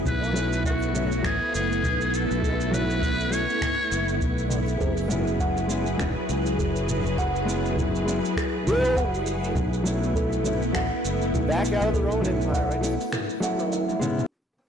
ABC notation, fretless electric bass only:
X:1
M:4/4
L:1/16
Q:"Swing 16ths" 1/4=101
K:B
V:1 name="Fretless electric bass" clef=bass
B,,,8 =A,,, z F,,,2 B,,,3 B,,,- | B,,,6- B,,, z3 F,,,2 B,,,4 | F,,,8 E,,, z C,,2 F,,,3 F,,,- | F,,,6- F,,, z3 C,,2 F,,,4 |
B,,,8 =A,,, z F,,,2 B,,,3 B,,,- | B,,,6- B,,, z8 z |]